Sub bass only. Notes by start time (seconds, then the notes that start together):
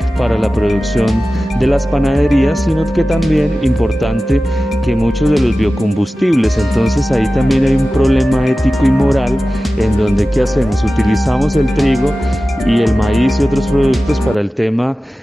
0.00 C2
0.43 C2
0.70 G1
0.81 G1
1.08 C2
1.50 G1
2.15 C2
2.57 C2
2.84 G1
2.95 G1
3.65 C2
4.03 G1
4.29 C2
4.72 C2
4.99 G1
5.10 G1
5.37 C2
5.63 C2
6.44 C2
6.86 C2
7.13 G1
7.24 G1
7.93 C2
8.31 G1
8.58 C2
9.00 C2
9.27 G1
9.38 G1
9.65 C2
10.07 G1
10.72 C2
11.15 C2
11.41 G1
11.52 G1
12.22 C2
12.60 G1
12.86 C2
13.29 C2
13.56 G1
13.68 G1
13.94 C2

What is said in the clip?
para la producción de las panaderías, sino que también importante que muchos de los biocombustibles, entonces ahí también hay un problema ético y moral en donde ¿qué hacemos? Utilizamos el trigo y el maíz y otros productos para el tema